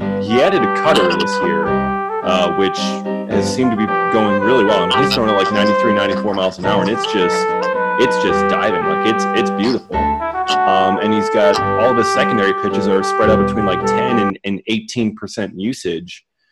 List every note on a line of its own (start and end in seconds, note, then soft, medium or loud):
0.00 0.17 G1 medium
0.00 0.17 G2 medium
0.00 0.17 D3 medium
0.00 0.17 G3 medium
0.00 0.18 B3 medium
0.00 0.17 D4 medium
0.00 0.18 G4 medium
0.28 0.43 F#4 medium
0.41 0.53 G4 medium
0.53 0.73 G3 soft
0.53 0.73 B3 soft
0.53 0.98 G4 medium
0.58 0.74 D4 soft
0.58 0.74 G4 soft
0.85 1.00 G3 soft
0.85 1.00 B3 soft
0.85 1.01 D4 soft
0.85 1.01 G4 soft
0.96 1.10 C5 medium
1.09 1.28 G3 soft
1.09 1.28 B3 soft
1.09 1.29 D4 soft
1.09 1.29 G4 medium
1.09 1.65 B4 medium
1.41 1.56 G3 soft
1.41 1.56 B3 soft
1.41 1.57 D4 soft
1.41 1.57 G4 medium
1.64 1.85 C2 medium
1.64 1.84 C3 medium
1.64 1.84 G3 medium
1.64 1.84 C4 medium
1.64 2.11 G4 medium
1.68 1.84 D#4 medium
1.68 1.84 G4 medium
2.09 2.21 A4 medium
2.21 2.39 G3 soft
2.21 2.39 C4 medium
2.21 2.39 D#4 medium
2.21 3.01 G4 medium
2.21 2.40 G4 medium
2.77 2.94 G3 soft
2.77 2.94 C4 medium
2.77 2.94 D#4 medium
2.77 2.94 G4 soft
3.04 3.20 G3 medium
3.04 3.21 C4 medium
3.04 3.21 D#4 medium
3.04 3.21 G4 medium
3.31 3.49 G1 medium
3.31 3.48 G2 medium
3.31 3.48 D3 medium
3.31 3.48 F3 medium
3.31 3.48 B3 medium
3.31 3.48 D4 medium
3.31 3.48 G4 medium
3.62 3.73 F4 medium
3.76 3.86 G4 medium
3.87 4.03 F3 soft
3.87 4.04 B3 soft
3.87 4.04 D4 medium
3.87 4.29 G4 medium
3.87 4.05 G4 soft
4.27 4.40 C5 medium
4.40 4.59 F3 medium
4.40 4.59 B3 soft
4.40 4.59 D4 medium
4.40 4.59 G4 medium
4.40 4.70 B4 medium
4.68 4.86 F3 soft
4.68 4.86 B3 soft
4.68 4.86 D4 medium
4.68 4.92 A4 medium
4.72 4.87 G4 medium
4.93 5.15 C2 medium
4.93 5.07 G4 medium
4.97 5.14 C3 medium
4.97 5.14 G3 medium
4.97 5.14 C4 medium
4.97 5.14 E4 medium
4.97 5.14 G4 medium
5.25 5.50 G4 medium
5.51 5.69 G3 soft
5.51 5.69 C4 medium
5.51 5.69 E4 soft
5.51 5.70 G4 soft
5.51 6.32 C5 medium
5.81 5.97 G3 soft
5.81 5.97 C4 medium
5.81 5.97 E4 soft
5.81 5.97 G4 soft
6.08 6.25 G3 soft
6.08 6.25 C4 soft
6.08 6.26 E4 medium
6.08 6.26 G4 soft
6.63 6.81 B1 medium
6.63 6.80 B2 medium
6.63 6.80 D#3 medium
6.63 6.81 F#3 medium
6.63 6.80 B3 medium
6.63 6.80 D#4 medium
6.63 6.80 A4 medium
6.93 7.06 G4 medium
7.05 7.18 A4 medium
7.19 7.36 F#3 soft
7.19 7.36 B3 soft
7.19 7.36 D#4 soft
7.19 7.63 A4 medium
7.19 7.37 A4 soft
7.48 7.64 F#3 soft
7.48 7.64 B3 medium
7.48 7.64 D#4 soft
7.48 7.64 A4 soft
7.61 7.74 C5 medium
7.73 7.91 F#3 soft
7.73 7.91 B3 medium
7.73 7.91 D#4 soft
7.73 7.91 A4 soft
7.73 8.25 B4 medium
8.03 8.18 F#3 medium
8.03 8.18 B3 medium
8.03 8.19 D#4 medium
8.03 8.19 A4 medium
8.28 8.47 E2 medium
8.28 8.46 E3 medium
8.28 8.46 G3 medium
8.28 8.46 B3 medium
8.28 8.46 F#4 medium
8.28 8.67 G4 medium
8.28 8.47 G4 medium
8.69 8.83 A4 medium
8.82 9.00 G3 soft
8.82 9.01 B3 soft
8.82 9.01 F#4 medium
8.82 9.66 G4 medium
8.82 9.01 G4 medium
9.12 9.28 G3 soft
9.12 9.28 B3 soft
9.12 9.28 F#4 soft
9.12 9.29 G4 soft
9.38 9.55 G3 medium
9.38 9.55 B3 medium
9.38 9.56 F#4 soft
9.38 9.56 G4 medium
9.92 10.11 D2 medium
9.92 10.10 D3 medium
9.92 10.10 A3 medium
9.92 10.10 D4 medium
9.92 10.10 F#4 medium
9.92 10.10 A4 medium
10.20 10.33 E4 medium
10.34 10.44 F#4 medium
10.44 10.95 F#4 medium
10.49 10.65 A3 soft
10.49 10.66 D4 soft
10.49 10.66 F#4 medium
10.49 10.66 A4 medium
10.77 10.92 A3 soft
10.77 10.93 D4 medium
10.77 10.93 F#4 medium
10.77 10.93 A4 medium
10.94 11.41 A4 medium
10.94 10.99 B4 medium
11.03 11.20 A3 medium
11.03 11.20 D4 medium
11.03 11.20 F#4 soft
11.03 11.21 A4 medium
11.42 11.56 A4 medium
11.55 11.76 G1 medium
11.55 11.75 G2 medium
11.55 11.75 D3 medium
11.55 11.75 G3 medium
11.55 11.75 B3 medium
11.55 11.75 D4 medium
11.55 12.67 G4 medium
11.55 11.75 G4 medium
12.14 12.30 G3 soft
12.14 12.31 B3 soft
12.14 12.31 D4 soft
12.14 12.31 G4 soft
12.69 12.86 G3 soft
12.69 12.86 B3 medium
12.69 12.87 D4 medium
12.69 12.87 G4 medium
12.69 12.97 A4 medium
13.00 13.50 G4 medium
13.23 13.95 E1 medium
13.23 13.42 E3 medium
13.23 13.42 G3 medium
13.23 13.42 B3 medium
13.23 13.42 E4 medium
13.23 13.42 G4 medium
13.56 13.79 G4 medium
13.79 13.96 G3 soft
13.79 13.97 B3 soft
13.79 13.97 E4 medium
13.79 13.97 G4 medium
13.79 14.10 A4 medium
14.08 14.24 G3 soft
14.08 14.24 B3 soft
14.08 14.24 E4 medium
14.08 14.24 G4 medium
14.08 14.30 G4 medium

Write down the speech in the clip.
he added a cutter this year, uh, which has seemed to be going really well. I mean, he's throwing at like 93, 94 miles an hour, and it's just it's just diving like it's it's beautiful. Um, and he's got all of his secondary pitches are spread out between like 10 and, and 18 percent usage